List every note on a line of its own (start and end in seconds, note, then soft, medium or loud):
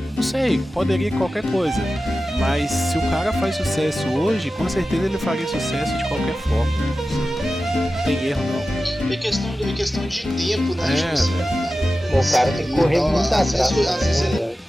0.00 0.60 D2 medium
0.16 0.27 D3 medium
0.16 0.28 A3 medium
0.16 0.28 C4 medium
0.16 0.28 F#4 medium
0.16 0.28 A4 medium
0.48 0.59 D3 medium
0.48 0.59 A3 medium
0.48 0.59 C4 medium
0.48 0.59 F#4 medium
0.48 0.60 A4 medium
0.77 1.04 G1 medium
0.77 1.00 C3 medium
0.77 1.00 F3 medium
0.77 1.00 C4 medium
0.77 1.00 D4 medium
0.77 1.00 G4 medium
1.10 1.37 G#1 medium
1.10 1.22 C3 medium
1.10 1.22 F3 medium
1.10 1.22 C4 medium
1.10 1.22 D4 medium
1.10 1.22 G4 medium
1.42 1.69 A#1 medium
1.42 1.54 C3 medium
1.42 1.54 F3 medium
1.42 1.54 C4 medium
1.42 1.54 D4 medium
1.42 1.54 G4 medium
1.65 1.85 G5 medium
1.73 1.98 C2 medium
1.73 1.94 C3 medium
1.73 1.95 G3 medium
1.73 1.95 A#3 medium
1.73 1.95 D#4 medium
1.73 1.95 G4 medium
1.86 1.97 D#5 medium
1.96 2.29 F5 medium
2.05 2.32 D2 medium
2.05 2.17 C3 medium
2.05 2.17 G3 medium
2.05 2.17 A#3 medium
2.05 2.17 D#4 medium
2.05 2.17 G4 medium
2.28 2.60 D#5 medium
2.36 2.64 D#2 medium
2.36 2.49 C3 medium
2.36 2.49 G3 medium
2.36 2.49 A#3 medium
2.36 2.49 D#4 medium
2.36 2.49 G4 medium
2.58 3.54 F5 loud
2.69 2.94 F2 medium
2.69 2.89 F3 medium
2.69 2.90 C4 medium
2.69 2.90 D#4 medium
2.69 2.90 G#4 medium
3.00 3.27 D#2 medium
3.00 3.12 F3 medium
3.00 3.12 C4 medium
3.00 3.12 D#4 medium
3.00 3.12 G#4 medium
3.31 3.58 F2 medium
3.31 3.43 F3 medium
3.31 3.44 C4 medium
3.31 3.44 D#4 medium
3.31 3.44 G#4 medium
3.52 3.83 D5 medium
3.63 4.39 G2 medium
3.63 3.84 D3 medium
3.63 3.84 F3 medium
3.63 3.84 B3 medium
3.63 3.85 D4 medium
3.63 3.85 G4 medium
3.84 4.17 D5 medium
3.95 4.06 D3 medium
3.95 4.06 F3 medium
3.95 4.06 B3 medium
3.95 4.07 D4 medium
3.95 4.07 G4 medium
4.15 4.30 B4 medium
4.26 4.37 D3 medium
4.26 4.38 F3 medium
4.26 4.38 B3 medium
4.26 4.38 D4 medium
4.26 4.38 G4 medium
4.26 4.47 D5 medium
4.48 5.06 C5 medium
4.58 5.08 C2 medium
4.58 4.78 C3 medium
4.58 4.79 G3 medium
4.58 4.79 A#3 medium
4.58 4.79 D#4 medium
4.58 4.79 G4 medium
4.89 5.00 C3 medium
4.89 5.01 G3 medium
4.89 5.01 A#3 medium
4.89 5.01 D#4 medium
4.89 5.01 G4 medium
5.10 5.21 A#4 medium
5.21 5.32 C3 medium
5.21 5.33 G3 medium
5.21 5.33 A#3 medium
5.21 5.33 D#4 medium
5.21 5.33 G4 medium
5.21 5.55 A#4 medium
5.52 6.28 C2 medium
5.52 5.73 C3 medium
5.52 5.73 G3 medium
5.52 5.73 A#3 medium
5.52 5.73 D#4 medium
5.52 5.74 G4 medium
5.52 5.74 D#5 loud
5.72 6.06 F5 loud
5.85 5.96 C3 medium
5.85 5.96 G3 medium
5.85 5.96 A#3 medium
5.85 5.96 D#4 medium
5.85 5.96 G4 medium
6.04 6.16 D#5 medium
6.15 6.27 C3 medium
6.15 6.27 G3 medium
6.15 6.27 A#3 medium
6.15 6.27 D#4 medium
6.15 6.28 G4 medium
6.15 6.35 A#4 medium
6.34 6.99 C5 medium
6.45 7.22 D2 medium
6.45 6.67 D3 medium
6.45 6.68 F3 medium
6.45 6.68 C4 medium
6.45 6.68 D4 medium
6.45 6.68 G#4 medium
6.78 6.89 D3 medium
6.78 6.90 F3 medium
6.78 6.90 C4 medium
6.78 6.90 D4 medium
6.78 6.90 G#4 medium
6.97 7.09 A#4 medium
7.10 7.21 D3 medium
7.10 7.21 F3 medium
7.10 7.22 C4 medium
7.10 7.22 D4 medium
7.10 7.22 G#4 medium
7.10 7.41 A#4 medium
7.39 8.16 F2 medium
7.39 7.62 F3 medium
7.39 7.62 C4 medium
7.39 7.62 D#4 medium
7.39 7.62 A4 medium
7.39 7.45 D5 medium
7.44 7.62 D#5 loud
7.62 7.91 F5 medium
7.73 7.84 F3 medium
7.73 7.84 C4 medium
7.73 7.85 D#4 medium
7.73 7.85 A4 medium
7.94 8.08 F5 medium
8.05 8.16 F3 medium
8.05 8.16 C4 medium
8.05 8.16 D#4 medium
8.05 8.16 A4 loud
8.05 8.28 D#5 medium
8.26 9.19 D5 medium
8.35 8.61 G2 medium
8.35 8.56 C3 medium
8.35 8.56 F3 medium
8.35 8.56 C4 medium
8.35 8.56 D4 medium
8.35 8.56 G4 medium
8.67 8.94 G#1 medium
8.67 8.78 C3 medium
8.67 8.78 F3 medium
8.67 8.79 C4 medium
8.67 8.79 D4 medium
8.67 8.79 G4 medium
8.99 9.25 A#1 medium
8.99 9.10 C3 medium
8.99 9.10 F3 medium
8.99 9.10 C4 medium
8.99 9.11 D4 medium
8.99 9.11 G4 medium
9.30 10.05 C2 medium
9.30 9.51 C3 medium
9.30 9.51 G3 medium
9.30 9.51 A#3 medium
9.30 9.51 D#4 medium
9.30 9.51 G4 medium
9.62 9.73 C3 medium
9.62 9.73 G3 medium
9.62 9.73 A#3 medium
9.62 9.73 D#4 medium
9.62 9.73 G4 medium
9.93 10.04 C3 medium
9.93 10.04 G3 medium
9.93 10.04 A#3 medium
9.93 10.04 D#4 medium
9.93 10.05 G4 medium
10.24 10.99 F2 medium
10.24 10.44 F3 medium
10.24 10.45 C4 medium
10.24 10.45 D#4 medium
10.24 10.45 G#4 medium
10.56 10.67 F3 medium
10.56 10.67 C4 medium
10.56 10.67 D#4 medium
10.56 10.68 G#4 medium
10.77 11.05 C5 medium
10.88 10.98 F3 medium
10.88 10.99 C4 medium
10.88 10.99 D#4 medium
10.88 10.99 G#4 medium
11.19 11.44 F2 medium
11.19 11.39 F3 medium
11.19 11.39 C4 medium
11.19 11.39 D#4 medium
11.19 11.39 A4 medium
11.19 11.41 C5 medium
11.39 11.72 F5 loud
11.50 11.76 D#2 medium
11.50 11.61 F3 medium
11.50 11.62 C4 medium
11.50 11.62 D#4 medium
11.50 11.62 A4 medium
11.71 12.01 D#5 loud
11.81 12.08 F2 medium
11.81 11.93 F3 medium
11.81 11.93 C4 medium
11.81 11.93 D#4 medium
11.81 11.93 A4 medium
12.02 12.73 D5 medium
12.13 12.38 G2 medium
12.13 12.33 D3 medium
12.13 12.33 F3 medium
12.13 12.33 B3 medium
12.13 12.34 D4 medium
12.13 12.34 G4 medium
12.44 12.71 G#1 medium
12.44 12.55 D3 medium
12.44 12.55 F3 medium
12.44 12.55 B3 medium
12.44 12.56 D4 medium
12.44 12.56 G4 medium
12.75 13.02 B1 medium
12.75 12.86 D3 medium
12.75 12.87 F3 medium
12.75 12.87 B3 medium
12.75 12.87 D4 medium
12.75 12.87 G4 medium
13.06 13.82 C2 medium
13.06 13.27 C3 medium
13.06 13.27 G3 medium
13.06 13.27 A#3 medium
13.06 13.28 D#4 medium
13.06 13.28 G4 medium
13.37 13.49 C3 medium
13.37 13.49 G3 medium
13.37 13.49 A#3 medium
13.37 13.49 D#4 medium
13.37 13.49 G4 medium
13.69 13.80 C3 medium
13.69 13.80 G3 medium
13.69 13.81 A#3 medium
13.69 13.81 D#4 medium
13.69 13.81 G4 medium
13.69 13.88 A#4 medium
13.90 14.03 C5 medium
14.00 14.38 D#2 medium
14.00 14.21 D#3 medium
14.00 14.21 G3 medium
14.00 14.21 A#3 medium
14.00 14.21 D4 medium
14.00 14.21 G4 medium
14.00 14.21 D5 medium
14.21 14.35 F4 soft
14.31 14.38 D#3 medium
14.31 14.38 G3 medium
14.31 14.38 A#3 medium
14.31 14.38 D4 medium
14.31 14.38 G4 medium
14.31 14.38 A#4 medium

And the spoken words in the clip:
Não sei, poderia qualquer coisa. Mas se o cara faz sucesso hoje, com certeza ele faria sucesso de qualquer forma. Não tem erro, não. É questão, é questão de tempo, né? É, Tipo assim, velho. cara, Bom, o cara tem que correr muito às atrás. vezes, o- às, vezes né, velho?